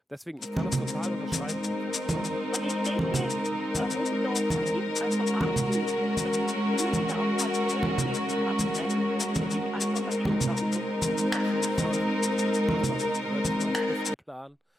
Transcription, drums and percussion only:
0.42 cabasa
0.57 high conga
0.72 low conga, cabasa
0.88 cabasa
1.03 cabasa
1.32 high conga, cabasa
1.49 cabasa
1.64 cabasa
1.94 cabasa
2.09 high conga, cabasa
2.24 cabasa
2.54 cabasa
2.69 cabasa
2.85 cabasa
2.99 high conga
3.14 low conga, cabasa
3.30 cabasa
3.45 cabasa
3.75 high conga, cabasa
3.91 cabasa
4.05 cabasa
4.36 cabasa
4.50 high conga, cabasa
4.66 cabasa
4.96 cabasa
5.11 cabasa
5.27 cabasa
5.41 high conga
5.56 low conga, cabasa
5.72 cabasa
5.88 cabasa
6.17 high conga, cabasa
6.33 cabasa
6.48 cabasa
6.78 cabasa
6.93 high conga, cabasa
7.09 cabasa
7.39 cabasa
7.54 cabasa
7.69 cabasa
7.83 high conga
7.98 low conga, cabasa
8.14 cabasa
8.29 cabasa
8.59 high conga, cabasa
8.75 cabasa
8.90 cabasa
9.20 cabasa
9.35 high conga, cabasa
9.51 cabasa
9.81 cabasa
9.96 cabasa
10.11 cabasa
10.25 high conga
10.41 low conga, cabasa
10.57 cabasa
10.72 cabasa
11.02 high conga, cabasa
11.18 cabasa
11.32 finger snap, cabasa
11.63 cabasa
11.78 high conga, cabasa
11.93 cabasa
12.23 cabasa
12.38 cabasa
12.54 cabasa
12.69 high conga
12.83 low conga, cabasa
12.99 cabasa
13.14 cabasa
13.45 high conga, cabasa
13.60 cabasa
13.75 finger snap, cabasa
14.05 cabasa

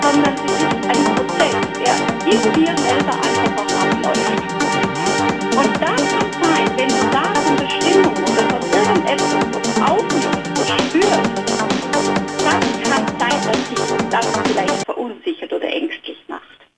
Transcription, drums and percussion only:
0.02 open hi-hat
0.14 closed hi-hat
0.25 kick, closed hi-hat
0.37 closed hi-hat
0.48 open hi-hat
0.60 closed hi-hat
0.71 kick, closed hi-hat
0.83 closed hi-hat
0.94 open hi-hat
1.06 closed hi-hat
1.17 kick, closed hi-hat
1.29 open hi-hat
1.40 open hi-hat
1.52 closed hi-hat
1.63 kick, closed hi-hat
1.75 closed hi-hat
1.86 open hi-hat
1.98 closed hi-hat
2.08 kick, closed hi-hat
2.21 closed hi-hat
2.32 open hi-hat
2.43 closed hi-hat
2.54 kick, closed hi-hat
2.66 closed hi-hat
2.77 open hi-hat
2.89 closed hi-hat
3.00 kick, closed hi-hat, shaker
3.12 closed hi-hat, shaker
3.23 open hi-hat, shaker
3.35 closed hi-hat, shaker
3.46 kick, closed hi-hat, shaker
3.58 closed hi-hat, shaker
3.69 open hi-hat, shaker
3.81 closed hi-hat, shaker
3.92 kick, closed hi-hat, shaker
4.04 closed hi-hat, shaker
4.15 open hi-hat, shaker
4.27 closed hi-hat, shaker
4.38 kick, closed hi-hat, shaker
4.49 closed hi-hat, shaker
4.60 open hi-hat, shaker
4.72 closed hi-hat, shaker
4.83 kick, closed hi-hat, shaker
4.95 open hi-hat, shaker
5.06 open hi-hat, shaker
5.18 closed hi-hat, shaker
5.29 kick, closed hi-hat, shaker
5.41 closed hi-hat, shaker
5.52 open hi-hat, shaker
5.64 closed hi-hat, shaker
5.75 kick, closed hi-hat, shaker
5.87 closed hi-hat, shaker
5.98 open hi-hat, shaker
6.10 closed hi-hat, shaker
6.21 kick, closed hi-hat, shaker
6.33 closed hi-hat, shaker
6.44 open hi-hat, shaker
6.56 closed hi-hat, shaker
6.67 kick, closed hi-hat, shaker
6.78 closed hi-hat, shaker
6.89 open hi-hat, shaker
7.01 closed hi-hat, shaker
7.12 kick, closed hi-hat, shaker
7.24 closed hi-hat, shaker
7.35 open hi-hat, shaker
7.47 closed hi-hat, shaker
7.58 kick, closed hi-hat, shaker
7.70 closed hi-hat, shaker
7.81 open hi-hat, shaker
7.93 closed hi-hat, shaker
8.04 kick, closed hi-hat, shaker
8.16 closed hi-hat, shaker
8.27 open hi-hat, shaker
8.39 closed hi-hat, shaker
8.50 kick, closed hi-hat, shaker
8.62 open hi-hat, shaker
8.73 open hi-hat, shaker
8.84 closed hi-hat, shaker
8.96 kick, closed hi-hat, shaker
9.07 closed hi-hat, shaker
9.18 open hi-hat, shaker
9.30 closed hi-hat, shaker
9.41 kick, closed hi-hat, shaker
9.53 closed hi-hat, shaker
9.64 open hi-hat, shaker
9.76 closed hi-hat, shaker
9.87 kick, closed hi-hat, shaker
9.99 closed hi-hat, shaker
10.10 open hi-hat, shaker
10.22 closed hi-hat, shaker
10.33 kick, closed hi-hat, shaker
10.45 closed hi-hat, shaker
10.56 open hi-hat, shaker
10.68 closed hi-hat, shaker
10.79 kick, snare, closed hi-hat, shaker
10.91 closed hi-hat, shaker
11.02 snare, open hi-hat, shaker
11.14 closed hi-hat, shaker
11.25 kick, closed hi-hat, shaker
11.36 closed hi-hat, shaker
11.47 open hi-hat, shaker
11.59 closed hi-hat, shaker
11.70 kick, snare, closed hi-hat, shaker
11.82 closed hi-hat, shaker
11.93 open hi-hat, shaker
12.05 closed hi-hat, shaker
12.16 kick, closed hi-hat, shaker
12.28 open hi-hat, shaker
12.39 open hi-hat, shaker
12.51 closed hi-hat, shaker
12.62 kick, snare, closed hi-hat, shaker
12.74 closed hi-hat, shaker
12.85 open hi-hat, shaker
12.97 closed hi-hat, shaker
13.08 kick, closed hi-hat, shaker
13.20 closed hi-hat, shaker
13.31 open hi-hat, shaker
13.43 closed hi-hat, shaker
13.54 kick, snare, closed hi-hat, shaker
13.65 closed hi-hat, shaker
13.76 open hi-hat, shaker
13.88 closed hi-hat, shaker
13.99 kick, closed hi-hat, shaker
14.11 closed hi-hat, shaker
14.22 open hi-hat, shaker
14.34 closed hi-hat, shaker
14.45 kick, snare, closed hi-hat, shaker
14.57 closed hi-hat, shaker
14.68 snare, open hi-hat, shaker
14.80 closed hi-hat, shaker

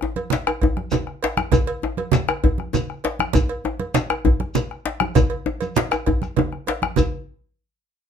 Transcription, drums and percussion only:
0.01 bombo rim, high conga, djembe tone
0.16 cowbell, high conga
0.30 bombo rim, djembe slap, low conga, shekere
0.47 bombo rim, cowbell, djembe tone
0.61 bombo low, cowbell, djembe bass
0.77 bombo rim, high conga
0.91 cowbell, djembe tone, low conga, shekere
1.07 bombo rim
1.23 cowbell, djembe slap
1.37 bombo rim, high conga, djembe tone
1.52 bombo rim, bombo low, cowbell, high conga, low conga, djembe bass, shekere
1.67 cowbell
1.82 bombo rim, high conga, djembe tone
1.97 cowbell, high conga
2.12 bombo rim, djembe slap, low conga, shekere
2.28 bombo rim, cowbell, djembe tone
2.44 bombo low, cowbell, djembe bass
2.58 bombo rim, high conga
2.73 cowbell, djembe tone, low conga, shekere
2.90 bombo rim
3.04 cowbell, djembe slap
3.19 bombo rim, high conga, djembe tone
3.33 bombo rim, bombo low, cowbell, high conga, low conga, djembe bass, shekere
3.49 cowbell
3.64 bombo rim, high conga, djembe tone
3.79 cowbell, high conga
3.94 bombo rim, djembe slap, low conga, shekere
4.10 bombo rim, cowbell, djembe tone
4.25 bombo low, cowbell, djembe bass
4.40 bombo rim, high conga
4.55 cowbell, djembe tone, low conga, shekere
4.71 bombo rim
4.86 djembe slap
5.00 bombo rim, high conga, djembe tone
5.15 bombo low, cowbell, low conga, djembe bass, shekere
5.30 cowbell, djembe slap
5.46 djembe slap, djembe tone
5.61 cowbell, high conga, shekere
5.76 djembe slap, high conga, low conga, shekere
5.91 bombo rim, cowbell, djembe tone, shekere
6.06 bombo rim, bombo low, cowbell, high conga, djembe bass
6.22 bombo rim, djembe slap, high conga, shekere
6.37 cowbell, djembe slap, djembe tone, low conga
6.52 bombo rim, high conga
6.67 cowbell, djembe slap, high conga
6.82 bombo rim, djembe slap, high conga, djembe tone
6.96 bombo low, cowbell, low conga, djembe bass, shekere

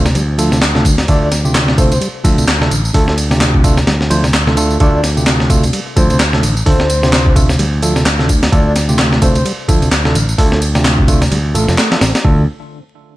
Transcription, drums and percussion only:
0.06 snare, tambourine
0.15 ride, tambourine
0.39 ride, tambourine
0.52 snare, tambourine
0.62 snare, clap, ride, tambourine
0.75 snare
0.85 kick, ride, tambourine
0.98 snare, ride, tambourine
1.08 kick, ride, tambourine
1.32 snare, ride, tambourine
1.45 tambourine
1.55 snare, clap, ride, tambourine
1.68 snare
1.78 kick, ride, tambourine
1.92 ride, tambourine
2.02 ride, tambourine
2.25 kick, ride, tambourine
2.38 ride, tambourine
2.48 snare, clap, ride
2.62 snare
2.71 ride, tambourine
2.85 tambourine
2.94 kick, open hi-hat
3.08 snare
3.18 ride, tambourine
3.31 snare, tambourine
3.41 snare, clap, ride, tambourine
3.54 kick
3.64 kick, ride, tambourine
3.77 snare, tambourine
3.87 snare, ride, tambourine
4.01 snare
4.11 ride, tambourine
4.24 snare, tambourine
4.34 snare, clap, ride, tambourine
4.47 snare
4.57 ride, tambourine
4.70 tambourine
4.80 kick, ride, tambourine
5.04 snare, ride, tambourine
5.17 tambourine
5.27 snare, clap, ride, tambourine
5.40 snare
5.50 kick, ride, tambourine
5.63 ride, tambourine
5.73 ride, tambourine
5.97 kick, ride, tambourine
6.10 ride, tambourine
6.20 snare, clap, ride, tambourine
6.33 snare
6.43 ride, tambourine
6.57 tambourine
6.66 kick, open hi-hat, tambourine
6.80 snare
6.90 ride, tambourine
7.03 snare, tambourine
7.13 snare, clap, ride, tambourine
7.26 kick
7.36 kick, ride, tambourine
7.49 snare, tambourine
7.59 ride, tambourine
7.82 ride, tambourine
7.96 snare, tambourine
8.06 snare, clap, ride, tambourine
8.19 snare
8.29 kick, ride, tambourine
8.43 snare, ride, tambourine
8.52 kick, ride, tambourine
8.76 snare, ride, tambourine
8.89 tambourine
8.99 snare, clap, ride, tambourine
9.13 snare
9.22 kick, ride, tambourine
9.35 ride, tambourine
9.45 ride, tambourine
9.69 kick, ride, tambourine
9.82 ride, tambourine
9.92 snare, clap, ride, tambourine
10.05 snare
10.15 ride, tambourine
10.29 tambourine
10.38 kick, open hi-hat, tambourine
10.52 snare
10.62 ride, tambourine
10.75 snare, tambourine
10.85 snare, clap, ride, tambourine
10.98 kick
11.08 kick, ride, tambourine
11.22 snare, ride, tambourine
11.32 ride, tambourine
11.55 ride, tambourine
11.68 snare, tambourine
11.78 snare, clap, ride, tambourine
11.92 snare, ride
12.01 snare, ride, tambourine
12.15 snare, ride, tambourine
12.25 kick

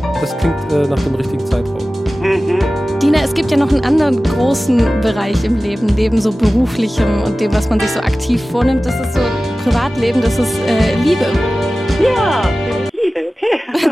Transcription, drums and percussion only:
0.03 high conga
0.14 open hi-hat
0.29 closed hi-hat
0.42 kick, closed hi-hat, muted conga
0.58 closed hi-hat
0.70 closed hi-hat
0.84 closed hi-hat
0.97 kick, snare, high conga
1.24 closed hi-hat, low conga
1.39 closed hi-hat
1.51 kick, closed hi-hat, muted conga
1.67 closed hi-hat
1.79 closed hi-hat
1.94 closed hi-hat
2.06 kick, snare, high conga
2.22 high conga
2.32 open hi-hat
2.48 closed hi-hat
2.61 kick, closed hi-hat, muted conga
2.76 closed hi-hat
2.88 closed hi-hat
3.02 closed hi-hat
3.16 kick, snare, high conga
3.42 closed hi-hat, low conga
3.58 closed hi-hat
3.70 kick, closed hi-hat, muted conga
3.86 snare, closed hi-hat
3.98 closed hi-hat, muted conga
4.13 closed hi-hat
4.25 kick, snare, high conga
4.40 closed hi-hat, high conga
4.51 open hi-hat
4.67 closed hi-hat
4.79 kick, closed hi-hat, muted conga
5.07 closed hi-hat
5.21 closed hi-hat
5.34 kick, snare, high conga
5.49 closed hi-hat
5.60 closed hi-hat, low conga
5.76 closed hi-hat
5.88 kick, closed hi-hat, muted conga
6.16 closed hi-hat, muted conga
6.31 closed hi-hat
6.43 kick, snare, high conga
6.59 high conga
6.70 open hi-hat
6.86 closed hi-hat
6.98 kick, closed hi-hat, muted conga
7.26 closed hi-hat
7.39 closed hi-hat
7.52 kick, snare, high conga
7.79 open hi-hat, low conga
7.94 closed hi-hat
8.07 kick, snare, muted conga
8.34 high tom, muted conga
8.50 high tom
8.61 kick, mid tom, high conga
8.77 high conga
8.89 floor tom
9.04 floor tom
9.16 kick, crash, muted conga
9.44 closed hi-hat
9.58 closed hi-hat
9.71 kick, snare, closed hi-hat, high conga
9.98 closed hi-hat, low conga
10.14 closed hi-hat
10.25 kick, closed hi-hat, muted conga, low conga
10.41 closed hi-hat
10.53 closed hi-hat, muted conga
10.68 closed hi-hat
10.80 kick, snare, closed hi-hat, high conga
10.95 high conga
11.07 open hi-hat
11.22 closed hi-hat
11.34 kick, closed hi-hat, muted conga
11.62 closed hi-hat
11.76 closed hi-hat
11.88 kick, snare, closed hi-hat, high conga
12.04 closed hi-hat
12.16 closed hi-hat, low conga
12.31 closed hi-hat
12.43 kick, closed hi-hat, muted conga, low conga
12.72 closed hi-hat
12.86 closed hi-hat

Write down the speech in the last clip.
Das klingt äh, nach dem richtigen Zeitraum. Mhm. Dina, es gibt ja noch einen anderen großen Bereich im Leben, neben so beruflichem und dem, was man sich so aktiv vornimmt. Das ist so Privatleben, das ist äh, Liebe. Ja, das ist Liebe, okay.